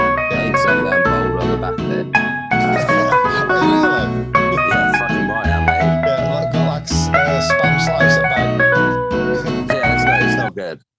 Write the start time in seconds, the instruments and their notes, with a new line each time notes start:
Already playing: upright bass B1, electric slide guitar C#5
0.18 electric slide guitar D#5
0.31 upright bass F#1, steel-string acoustic guitar B2 F#3 A3 D#4 F#4
0.54 electric slide guitar C#5
0.68 steel-string acoustic guitar B2 F#3 A3 D#4 F#4, electric slide guitar B4
0.92 electric slide guitar C#5
1.05 upright bass B1, steel-string acoustic guitar B2 F#3 A3 D#4 F#4, electric slide guitar A4
1.41 steel-string acoustic guitar B2 F#3 A3 D#4 F#4
1.78 upright bass F#1, steel-string acoustic guitar B2 F#3 A3 D#4 F#4
2.15 steel-string acoustic guitar B2 F#3 A3 D#4 F#4, electric slide guitar G#5
2.51 upright bass B1, steel-string acoustic guitar B2 F#3 A3 D#4 F#4, electric slide guitar F#5
2.76 electric slide guitar D#5
2.88 steel-string acoustic guitar B2 F#3 A3 D#4 F#4, electric slide guitar C#5
3.12 electric slide guitar B4
3.24 upright bass F#1, steel-string acoustic guitar B2 F#3 A3 D#4 F#4, electric slide guitar G#4
3.49 electric slide guitar F#4
3.61 steel-string acoustic guitar B2 F#3 A3 D#4 F#4, electric slide guitar D#4
3.83 electric slide guitar F#4
3.97 upright bass B1, steel-string acoustic guitar B2 F#3 A3 D#4 F#4
4.35 steel-string acoustic guitar B2 F#3 A3 D#4 F#4, electric slide guitar C#5
4.57 electric slide guitar D#5
4.71 upright bass F#1, steel-string acoustic guitar B2 F#3 A3 D#4 F#4, electric slide guitar F#5
4.94 electric slide guitar G#5
5.09 steel-string acoustic guitar B2 F#3 A3 D#4 F#4
5.44 upright bass E2, steel-string acoustic guitar E3 B3 D4 G#4
5.68 electric slide guitar F#5
5.80 steel-string acoustic guitar E3 B3 D4 G#4, electric slide guitar E5
6.03 electric slide guitar E5
6.17 upright bass B1, steel-string acoustic guitar E3 B3 D4 G#4
6.53 steel-string acoustic guitar E3 B3 D4 G#4
6.90 upright bass E2, steel-string acoustic guitar E3 B3 D4 G#4
7.14 electric slide guitar F#5
7.26 steel-string acoustic guitar E3 B3 D4 G#4, electric slide guitar E5
7.50 electric slide guitar C#5
7.63 upright bass B1, steel-string acoustic guitar E3 B3 D4 G#4, electric slide guitar F#5
7.87 electric slide guitar E5
8.00 steel-string acoustic guitar E3 B3 D4 G#4, electric slide guitar C#5
8.24 electric slide guitar F#5
8.36 upright bass B1, steel-string acoustic guitar B2 F#3 A3 D#4 F#4, electric slide guitar D#5
8.60 electric slide guitar C#5
8.72 steel-string acoustic guitar B2 F#3 A3 D#4, electric slide guitar B4
8.76 steel-string acoustic guitar F#4
9.11 upright bass F#1, steel-string acoustic guitar B2 F#3 A3 D#4 F#4
9.46 steel-string acoustic guitar B2 F#3 A3 D#4 F#4
9.70 electric slide guitar D#5
9.83 upright bass B1, steel-string acoustic guitar B2 F#3 A3 D#4 F#4, electric slide guitar F#5
10.07 electric slide guitar G#5
10.20 steel-string acoustic guitar B2 F#3 A3 D#4 F#4